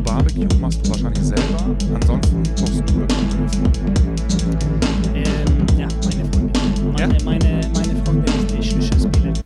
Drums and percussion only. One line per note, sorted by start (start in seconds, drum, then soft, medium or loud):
0.07 closed hi-hat medium
0.07 high conga medium
0.20 kick loud
0.29 closed hi-hat medium
0.41 high conga medium
0.50 kick loud
0.50 closed hi-hat medium
0.72 closed hi-hat soft
0.85 high conga loud
0.85 shaker medium
0.94 closed hi-hat medium
1.15 closed hi-hat medium
1.15 high conga medium
1.15 low conga loud
1.37 snare loud
1.37 closed hi-hat medium
1.49 high conga medium
1.59 closed hi-hat medium
1.80 closed hi-hat medium
1.80 high conga medium
2.02 kick loud
2.02 closed hi-hat medium
2.13 high conga medium
2.13 low conga medium
2.23 kick loud
2.23 closed hi-hat medium
2.45 closed hi-hat soft
2.57 high conga medium
2.57 shaker medium
2.66 closed hi-hat medium
2.88 kick medium
2.88 closed hi-hat medium
2.88 high conga medium
3.10 snare loud
3.10 closed hi-hat medium
3.22 high conga medium
3.31 closed hi-hat soft
3.53 closed hi-hat medium
3.53 high conga medium
3.65 kick loud
3.74 closed hi-hat medium
3.87 high conga loud
3.96 kick loud
3.96 closed hi-hat medium
4.17 closed hi-hat soft
4.29 high conga medium
4.29 shaker medium
4.39 closed hi-hat medium
4.61 closed hi-hat medium
4.61 low conga medium
4.82 snare loud
4.82 closed hi-hat medium
4.95 high conga medium
5.04 closed hi-hat soft
5.25 snare medium
5.25 closed hi-hat medium
5.25 high conga medium
5.47 kick loud
5.47 closed hi-hat medium
5.59 high conga medium
5.59 low conga medium
5.68 kick loud
5.68 closed hi-hat medium
5.90 closed hi-hat soft
6.02 high conga medium
6.02 shaker medium
6.12 closed hi-hat medium
6.33 kick medium
6.33 closed hi-hat soft
6.33 high conga medium
6.55 snare loud
6.55 closed hi-hat medium
6.67 high conga medium
6.76 closed hi-hat soft
6.98 closed hi-hat medium
6.98 high conga medium
7.10 kick loud
7.20 closed hi-hat soft
7.32 high conga medium
7.41 kick loud
7.41 closed hi-hat medium
7.63 closed hi-hat soft
7.75 high conga medium
7.75 shaker medium
7.84 closed hi-hat medium
8.06 closed hi-hat soft
8.06 low conga medium
8.27 snare loud
8.27 closed hi-hat medium
8.40 high conga medium
8.49 closed hi-hat soft
8.70 closed hi-hat medium
8.70 high conga medium
8.92 kick loud
8.92 closed hi-hat soft
9.04 high conga medium
9.04 low conga medium
9.14 kick loud
9.14 closed hi-hat medium
9.35 closed hi-hat medium